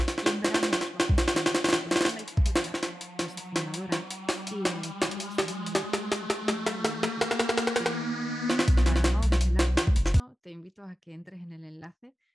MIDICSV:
0, 0, Header, 1, 4, 480
1, 0, Start_track
1, 0, Tempo, 365854
1, 1787, Time_signature, 4, 2, 24, 8
1, 13381, End_track
2, 0, Start_track
2, 0, Title_t, "Sub bass"
2, 0, Program_c, 0, 38
2, 11384, Note_on_c, 0, 35, 99
2, 12087, Note_off_c, 0, 35, 0
2, 12103, Note_on_c, 0, 35, 80
2, 12807, Note_off_c, 0, 35, 0
2, 13064, Note_on_c, 0, 30, 94
2, 13381, Note_off_c, 0, 30, 0
2, 13381, End_track
3, 0, Start_track
3, 0, Title_t, "Riser"
3, 0, Program_c, 1, 103
3, 0, Note_on_c, 1, 60, 80
3, 11385, Note_off_c, 1, 60, 0
3, 13381, End_track
4, 0, Start_track
4, 0, Title_t, "Drums"
4, 104, Note_on_c, 9, 38, 51
4, 104, Note_on_c, 9, 46, 72
4, 234, Note_off_c, 9, 38, 0
4, 234, Note_on_c, 9, 38, 48
4, 235, Note_off_c, 9, 46, 0
4, 343, Note_off_c, 9, 38, 0
4, 343, Note_on_c, 9, 38, 112
4, 343, Note_on_c, 9, 46, 81
4, 474, Note_off_c, 9, 38, 0
4, 474, Note_off_c, 9, 46, 0
4, 584, Note_on_c, 9, 38, 103
4, 584, Note_on_c, 9, 46, 79
4, 714, Note_off_c, 9, 38, 0
4, 714, Note_off_c, 9, 46, 0
4, 714, Note_on_c, 9, 38, 108
4, 714, Note_on_c, 9, 46, 77
4, 824, Note_off_c, 9, 38, 0
4, 824, Note_off_c, 9, 46, 0
4, 824, Note_on_c, 9, 38, 99
4, 824, Note_on_c, 9, 46, 77
4, 954, Note_off_c, 9, 38, 0
4, 954, Note_off_c, 9, 46, 0
4, 954, Note_on_c, 9, 38, 104
4, 954, Note_on_c, 9, 46, 80
4, 1064, Note_off_c, 9, 38, 0
4, 1064, Note_off_c, 9, 46, 0
4, 1064, Note_on_c, 9, 38, 54
4, 1064, Note_on_c, 9, 46, 67
4, 1195, Note_off_c, 9, 38, 0
4, 1195, Note_off_c, 9, 46, 0
4, 1307, Note_on_c, 9, 38, 108
4, 1307, Note_on_c, 9, 46, 85
4, 1433, Note_on_c, 9, 36, 94
4, 1438, Note_off_c, 9, 38, 0
4, 1438, Note_off_c, 9, 46, 0
4, 1547, Note_on_c, 9, 38, 102
4, 1547, Note_on_c, 9, 46, 81
4, 1565, Note_off_c, 9, 36, 0
4, 1675, Note_off_c, 9, 38, 0
4, 1675, Note_off_c, 9, 46, 0
4, 1675, Note_on_c, 9, 38, 100
4, 1675, Note_on_c, 9, 46, 78
4, 1787, Note_off_c, 9, 38, 0
4, 1787, Note_off_c, 9, 46, 0
4, 1787, Note_on_c, 9, 38, 102
4, 1787, Note_on_c, 9, 46, 78
4, 1915, Note_off_c, 9, 38, 0
4, 1915, Note_off_c, 9, 46, 0
4, 1915, Note_on_c, 9, 38, 103
4, 1915, Note_on_c, 9, 46, 77
4, 2028, Note_off_c, 9, 38, 0
4, 2028, Note_off_c, 9, 46, 0
4, 2028, Note_on_c, 9, 38, 104
4, 2028, Note_on_c, 9, 46, 84
4, 2156, Note_off_c, 9, 38, 0
4, 2156, Note_off_c, 9, 46, 0
4, 2156, Note_on_c, 9, 38, 85
4, 2156, Note_on_c, 9, 46, 64
4, 2212, Note_off_c, 9, 38, 0
4, 2212, Note_off_c, 9, 46, 0
4, 2212, Note_on_c, 9, 38, 89
4, 2212, Note_on_c, 9, 46, 66
4, 2266, Note_off_c, 9, 38, 0
4, 2266, Note_off_c, 9, 46, 0
4, 2266, Note_on_c, 9, 38, 115
4, 2266, Note_on_c, 9, 46, 86
4, 2397, Note_off_c, 9, 38, 0
4, 2397, Note_off_c, 9, 46, 0
4, 2508, Note_on_c, 9, 38, 91
4, 2508, Note_on_c, 9, 46, 67
4, 2569, Note_off_c, 9, 38, 0
4, 2569, Note_off_c, 9, 46, 0
4, 2569, Note_on_c, 9, 38, 93
4, 2569, Note_on_c, 9, 46, 67
4, 2633, Note_off_c, 9, 38, 0
4, 2633, Note_off_c, 9, 46, 0
4, 2633, Note_on_c, 9, 38, 86
4, 2633, Note_on_c, 9, 46, 69
4, 2691, Note_off_c, 9, 38, 0
4, 2691, Note_off_c, 9, 46, 0
4, 2691, Note_on_c, 9, 38, 92
4, 2691, Note_on_c, 9, 46, 69
4, 2746, Note_off_c, 9, 46, 0
4, 2746, Note_on_c, 9, 46, 91
4, 2822, Note_off_c, 9, 38, 0
4, 2875, Note_on_c, 9, 42, 46
4, 2877, Note_off_c, 9, 46, 0
4, 2988, Note_on_c, 9, 46, 66
4, 3006, Note_off_c, 9, 42, 0
4, 3114, Note_on_c, 9, 36, 86
4, 3119, Note_off_c, 9, 46, 0
4, 3224, Note_on_c, 9, 46, 86
4, 3245, Note_off_c, 9, 36, 0
4, 3353, Note_on_c, 9, 38, 110
4, 3355, Note_off_c, 9, 46, 0
4, 3465, Note_on_c, 9, 46, 66
4, 3484, Note_off_c, 9, 38, 0
4, 3595, Note_on_c, 9, 38, 37
4, 3596, Note_off_c, 9, 46, 0
4, 3708, Note_off_c, 9, 38, 0
4, 3708, Note_on_c, 9, 38, 48
4, 3708, Note_on_c, 9, 46, 86
4, 3840, Note_off_c, 9, 38, 0
4, 3840, Note_off_c, 9, 46, 0
4, 3948, Note_on_c, 9, 46, 67
4, 4079, Note_off_c, 9, 46, 0
4, 4186, Note_on_c, 9, 38, 49
4, 4186, Note_on_c, 9, 46, 84
4, 4318, Note_off_c, 9, 38, 0
4, 4318, Note_off_c, 9, 46, 0
4, 4426, Note_on_c, 9, 46, 66
4, 4557, Note_off_c, 9, 46, 0
4, 4667, Note_on_c, 9, 38, 53
4, 4667, Note_on_c, 9, 46, 90
4, 4799, Note_off_c, 9, 38, 0
4, 4799, Note_off_c, 9, 46, 0
4, 4904, Note_on_c, 9, 46, 78
4, 5035, Note_off_c, 9, 46, 0
4, 5147, Note_on_c, 9, 38, 56
4, 5147, Note_on_c, 9, 46, 60
4, 5278, Note_off_c, 9, 38, 0
4, 5278, Note_off_c, 9, 46, 0
4, 5386, Note_on_c, 9, 46, 79
4, 5517, Note_off_c, 9, 46, 0
4, 5624, Note_on_c, 9, 38, 54
4, 5624, Note_on_c, 9, 46, 81
4, 5755, Note_off_c, 9, 38, 0
4, 5755, Note_off_c, 9, 46, 0
4, 5863, Note_on_c, 9, 46, 71
4, 5995, Note_off_c, 9, 46, 0
4, 6103, Note_on_c, 9, 38, 61
4, 6103, Note_on_c, 9, 46, 88
4, 6234, Note_off_c, 9, 38, 0
4, 6234, Note_off_c, 9, 46, 0
4, 6342, Note_on_c, 9, 46, 67
4, 6473, Note_off_c, 9, 46, 0
4, 6581, Note_on_c, 9, 38, 68
4, 6581, Note_on_c, 9, 46, 88
4, 6709, Note_on_c, 9, 42, 46
4, 6712, Note_off_c, 9, 38, 0
4, 6712, Note_off_c, 9, 46, 0
4, 6823, Note_on_c, 9, 46, 76
4, 6840, Note_off_c, 9, 42, 0
4, 6954, Note_off_c, 9, 46, 0
4, 7064, Note_on_c, 9, 38, 69
4, 7064, Note_on_c, 9, 46, 62
4, 7191, Note_off_c, 9, 46, 0
4, 7191, Note_on_c, 9, 46, 77
4, 7195, Note_off_c, 9, 38, 0
4, 7323, Note_off_c, 9, 46, 0
4, 7432, Note_on_c, 9, 46, 60
4, 7544, Note_off_c, 9, 46, 0
4, 7544, Note_on_c, 9, 38, 72
4, 7544, Note_on_c, 9, 46, 86
4, 7675, Note_off_c, 9, 38, 0
4, 7675, Note_off_c, 9, 46, 0
4, 7786, Note_on_c, 9, 38, 79
4, 7786, Note_on_c, 9, 46, 70
4, 7917, Note_off_c, 9, 38, 0
4, 7917, Note_off_c, 9, 46, 0
4, 8024, Note_on_c, 9, 38, 74
4, 8024, Note_on_c, 9, 46, 91
4, 8156, Note_off_c, 9, 38, 0
4, 8156, Note_off_c, 9, 46, 0
4, 8264, Note_on_c, 9, 38, 80
4, 8264, Note_on_c, 9, 46, 78
4, 8395, Note_off_c, 9, 38, 0
4, 8395, Note_off_c, 9, 46, 0
4, 8503, Note_on_c, 9, 38, 83
4, 8503, Note_on_c, 9, 46, 81
4, 8634, Note_off_c, 9, 38, 0
4, 8634, Note_off_c, 9, 46, 0
4, 8743, Note_on_c, 9, 38, 82
4, 8743, Note_on_c, 9, 46, 67
4, 8874, Note_off_c, 9, 38, 0
4, 8874, Note_off_c, 9, 46, 0
4, 8981, Note_on_c, 9, 38, 86
4, 8981, Note_on_c, 9, 46, 91
4, 9112, Note_off_c, 9, 38, 0
4, 9112, Note_off_c, 9, 46, 0
4, 9225, Note_on_c, 9, 38, 87
4, 9225, Note_on_c, 9, 46, 63
4, 9356, Note_off_c, 9, 38, 0
4, 9356, Note_off_c, 9, 46, 0
4, 9463, Note_on_c, 9, 38, 96
4, 9463, Note_on_c, 9, 46, 80
4, 9591, Note_off_c, 9, 38, 0
4, 9591, Note_on_c, 9, 38, 83
4, 9594, Note_off_c, 9, 46, 0
4, 9702, Note_off_c, 9, 38, 0
4, 9702, Note_on_c, 9, 38, 93
4, 9702, Note_on_c, 9, 46, 67
4, 9829, Note_off_c, 9, 38, 0
4, 9829, Note_on_c, 9, 38, 88
4, 9834, Note_off_c, 9, 46, 0
4, 9939, Note_off_c, 9, 38, 0
4, 9939, Note_on_c, 9, 38, 97
4, 9939, Note_on_c, 9, 46, 87
4, 10066, Note_off_c, 9, 38, 0
4, 10066, Note_on_c, 9, 38, 85
4, 10070, Note_off_c, 9, 46, 0
4, 10180, Note_off_c, 9, 38, 0
4, 10180, Note_on_c, 9, 38, 96
4, 10180, Note_on_c, 9, 46, 80
4, 10310, Note_off_c, 9, 38, 0
4, 10310, Note_on_c, 9, 38, 91
4, 10311, Note_off_c, 9, 46, 0
4, 10442, Note_off_c, 9, 38, 0
4, 11146, Note_on_c, 9, 38, 62
4, 11270, Note_off_c, 9, 38, 0
4, 11270, Note_on_c, 9, 38, 77
4, 11384, Note_on_c, 9, 36, 110
4, 11384, Note_on_c, 9, 46, 86
4, 11402, Note_off_c, 9, 38, 0
4, 11512, Note_on_c, 9, 38, 46
4, 11515, Note_off_c, 9, 46, 0
4, 11516, Note_off_c, 9, 36, 0
4, 11624, Note_off_c, 9, 38, 0
4, 11624, Note_on_c, 9, 38, 50
4, 11624, Note_on_c, 9, 46, 69
4, 11751, Note_off_c, 9, 38, 0
4, 11751, Note_on_c, 9, 38, 50
4, 11756, Note_off_c, 9, 46, 0
4, 11863, Note_off_c, 9, 38, 0
4, 11863, Note_on_c, 9, 38, 114
4, 11863, Note_on_c, 9, 46, 89
4, 11994, Note_off_c, 9, 38, 0
4, 11994, Note_off_c, 9, 46, 0
4, 12104, Note_on_c, 9, 46, 70
4, 12231, Note_on_c, 9, 38, 56
4, 12235, Note_off_c, 9, 46, 0
4, 12344, Note_on_c, 9, 46, 89
4, 12362, Note_off_c, 9, 38, 0
4, 12475, Note_off_c, 9, 46, 0
4, 12584, Note_on_c, 9, 38, 108
4, 12584, Note_on_c, 9, 46, 80
4, 12715, Note_off_c, 9, 38, 0
4, 12715, Note_off_c, 9, 46, 0
4, 12822, Note_on_c, 9, 38, 114
4, 12822, Note_on_c, 9, 46, 91
4, 12953, Note_off_c, 9, 38, 0
4, 12953, Note_off_c, 9, 46, 0
4, 12953, Note_on_c, 9, 36, 93
4, 13066, Note_on_c, 9, 46, 70
4, 13084, Note_off_c, 9, 36, 0
4, 13195, Note_on_c, 9, 38, 46
4, 13197, Note_off_c, 9, 46, 0
4, 13306, Note_on_c, 9, 36, 113
4, 13306, Note_on_c, 9, 46, 83
4, 13326, Note_off_c, 9, 38, 0
4, 13381, Note_off_c, 9, 36, 0
4, 13381, Note_off_c, 9, 46, 0
4, 13381, End_track
0, 0, End_of_file